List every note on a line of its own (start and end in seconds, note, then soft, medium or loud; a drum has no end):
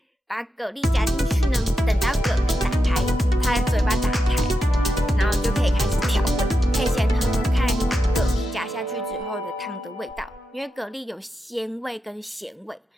0.83 1.45 E4 loud
0.83 0.95 E4 loud
0.83 3.43 A4 medium
0.83 kick loud
0.83 closed hi-hat medium
0.83 mid tom medium
0.83 cabasa soft
0.95 1.03 E1 medium
0.95 closed hi-hat medium
1.07 1.15 E1 medium
1.07 1.15 G4 medium
1.07 open hi-hat loud
1.07 cabasa medium
1.19 1.27 E1 medium
1.19 1.30 B4 medium
1.19 closed hi-hat medium
1.19 cabasa medium
1.29 2.72 G5 medium
1.29 kick loud
1.29 closed hi-hat medium
1.29 cabasa soft
1.42 1.50 E1 medium
1.42 1.47 G4 loud
1.42 2.72 D5 medium
1.42 closed hi-hat medium
1.54 1.62 E1 loud
1.54 mid tom medium
1.54 open hi-hat medium
1.54 cabasa medium
1.66 1.74 E1 loud
1.66 6.50 B5 medium
1.66 closed hi-hat medium
1.66 cabasa medium
1.78 1.89 E4 loud
1.78 kick loud
1.78 closed hi-hat medium
1.78 cabasa soft
1.90 1.98 E1 medium
1.90 closed hi-hat medium
2.02 2.09 E1 loud
2.02 2.10 G4 medium
2.02 open hi-hat loud
2.02 cabasa loud
2.14 2.21 D1 medium
2.14 closed hi-hat medium
2.14 cabasa soft
2.25 4.52 B3 loud
2.25 2.33 B4 medium
2.25 kick loud
2.25 clap loud
2.25 closed hi-hat medium
2.25 mid tom medium
2.25 cabasa soft
2.37 2.45 E1 medium
2.37 2.45 G4 medium
2.37 closed hi-hat medium
2.49 2.57 E1 loud
2.49 2.54 E4 medium
2.49 open hi-hat medium
2.49 cabasa loud
2.61 2.68 E1 medium
2.61 2.69 G4 medium
2.61 closed hi-hat medium
2.61 cabasa medium
2.72 2.84 D#4 loud
2.72 5.37 B4 medium
2.72 kick loud
2.72 closed hi-hat medium
2.72 cabasa soft
2.84 2.92 E1 medium
2.84 closed hi-hat medium
2.96 3.04 E1 loud
2.96 3.04 F#4 medium
2.96 mid tom medium
2.96 open hi-hat loud
2.96 cabasa medium
3.08 3.16 E1 medium
3.08 3.19 B4 medium
3.08 closed hi-hat medium
3.08 cabasa medium
3.20 kick loud
3.20 closed hi-hat medium
3.20 cabasa soft
3.32 3.39 E1 medium
3.32 3.36 F#4 loud
3.32 closed hi-hat medium
3.38 4.61 D#5 medium
3.43 3.51 E1 loud
3.43 open hi-hat loud
3.43 cabasa medium
3.55 3.63 E1 medium
3.55 4.61 F#5 medium
3.55 closed hi-hat medium
3.55 cabasa soft
3.67 3.78 D#4 loud
3.67 kick loud
3.67 closed hi-hat medium
3.67 mid tom medium
3.67 cabasa soft
3.79 3.86 E1 medium
3.79 closed hi-hat medium
3.90 3.98 E1 loud
3.90 3.99 F#4 medium
3.90 open hi-hat loud
3.90 cabasa medium
4.02 4.10 E1 medium
4.02 closed hi-hat medium
4.02 cabasa medium
4.14 4.22 B4 medium
4.14 kick loud
4.14 clap loud
4.14 closed hi-hat medium
4.14 cabasa soft
4.26 4.34 E1 medium
4.26 4.34 F#4 medium
4.26 closed hi-hat medium
4.37 4.46 E1 loud
4.37 4.43 D#4 medium
4.37 mid tom medium
4.37 open hi-hat loud
4.37 cabasa medium
4.50 4.57 E1 medium
4.50 4.58 F#4 loud
4.50 closed hi-hat medium
4.50 cabasa medium
4.61 6.48 G3 medium
4.61 6.48 D4 medium
4.61 5.23 D4 loud
4.61 4.73 D4 loud
4.61 8.14 A4 medium
4.61 6.49 B4 medium
4.61 6.48 D5 loud
4.61 kick loud
4.61 closed hi-hat medium
4.61 cabasa soft
4.73 4.81 E1 medium
4.73 closed hi-hat medium
4.85 4.93 E1 loud
4.85 4.93 G4 medium
4.85 open hi-hat loud
4.85 cabasa loud
4.97 5.05 E1 medium
4.97 5.08 B4 medium
4.97 closed hi-hat medium
4.97 cabasa medium
5.09 8.16 D5 medium
5.09 kick loud
5.09 closed hi-hat medium
5.09 mid tom medium
5.09 cabasa soft
5.21 5.28 E1 medium
5.21 5.25 G4 loud
5.21 closed hi-hat medium
5.32 5.40 E1 loud
5.32 open hi-hat loud
5.32 cabasa loud
5.44 5.52 E1 medium
5.44 8.16 G5 medium
5.44 closed hi-hat medium
5.44 cabasa medium
5.56 5.67 D4 loud
5.56 kick loud
5.56 closed hi-hat medium
5.56 cabasa soft
5.68 5.75 E1 medium
5.68 closed hi-hat medium
5.80 5.87 E1 loud
5.80 5.88 G4 medium
5.80 mid tom medium
5.80 open hi-hat loud
5.80 cabasa loud
5.91 5.99 D1 medium
5.91 closed hi-hat medium
5.91 cabasa medium
6.03 8.15 B3 loud
6.03 6.11 B4 medium
6.03 kick loud
6.03 clap loud
6.03 closed hi-hat medium
6.03 cabasa soft
6.15 6.23 E1 medium
6.15 6.23 G4 medium
6.15 closed hi-hat medium
6.27 6.35 E1 loud
6.27 6.32 D4 medium
6.27 open hi-hat loud
6.27 cabasa medium
6.39 6.46 E1 medium
6.39 6.47 G4 loud
6.39 closed hi-hat medium
6.39 cabasa medium
6.50 8.14 A3 medium
6.50 8.14 E4 medium
6.50 6.62 E4 loud
6.50 8.14 A4 medium
6.50 8.14 E5 medium
6.50 kick loud
6.50 closed hi-hat medium
6.50 mid tom medium
6.50 cabasa soft
6.62 6.70 E1 medium
6.62 closed hi-hat medium
6.74 6.82 E1 loud
6.74 6.82 A4 medium
6.74 open hi-hat loud
6.74 cabasa loud
6.86 6.93 E1 medium
6.86 6.97 C5 medium
6.86 closed hi-hat medium
6.86 cabasa medium
6.98 kick loud
6.98 closed hi-hat medium
6.98 cabasa soft
7.10 7.17 E1 medium
7.10 7.14 A4 loud
7.10 closed hi-hat medium
7.18 7.29 E1 loud
7.18 8.16 C6 medium
7.18 mid tom loud
7.18 open hi-hat loud
7.18 cabasa medium
7.33 7.41 E1 loud
7.33 closed hi-hat medium
7.33 cabasa medium
7.44 7.56 E4 loud
7.44 kick loud
7.44 closed hi-hat medium
7.44 cabasa soft
7.57 7.64 E1 medium
7.57 closed hi-hat medium
7.68 7.76 E1 loud
7.68 7.77 A4 medium
7.68 open hi-hat loud
7.68 cabasa medium
7.80 7.88 E1 medium
7.80 closed hi-hat medium
7.80 cabasa medium
7.92 8.00 C5 medium
7.92 kick loud
7.92 clap loud
7.92 closed hi-hat medium
7.92 mid tom medium
7.92 cabasa soft
8.04 8.12 E1 medium
8.04 8.12 A4 medium
8.04 closed hi-hat medium
8.16 8.38 E1 loud
8.16 8.33 B3 loud
8.16 8.38 E4 loud
8.16 10.01 A4 medium
8.16 kick loud
8.16 crash medium
8.16 cabasa loud
8.23 10.01 D5 medium
8.28 cabasa soft
8.53 10.24 G5 medium
8.61 10.24 B5 medium